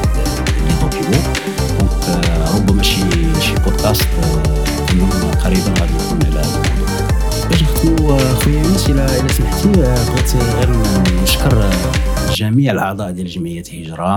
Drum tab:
HH |xxoxxxoxxxoxxxox|xxoxxxoxxxoxxxox|xxoxxxoxxxoxxxox|xxoxxxoxxxoxxxox|
CP |----x-----x-x---|----x-------x---|----x-----x-x---|----x-------x---|
BD |o---o-o---------|o---o---o---o---|o---o-o-o---o---|o---o---o---o---|

HH |xxoxxxoxxxoxxxox|xxoxxxoxxxoxxxox|xxoxxxoxxxoxxxox|
CP |----x-----x-x---|----x-------x---|----x-----x-x---|
BD |o---o-o-o---o---|o---o---o---o---|o---o-o-o---o---|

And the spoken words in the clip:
les documents donc ربما شي شي بودكاست كنظن قريبا غادي يكون على هذا الموضوع هذا. باش نختموا خويا يونس إلى إلى سمحتي بغيت غير نشكر جميع الأعضاء ديال جمعية هجرة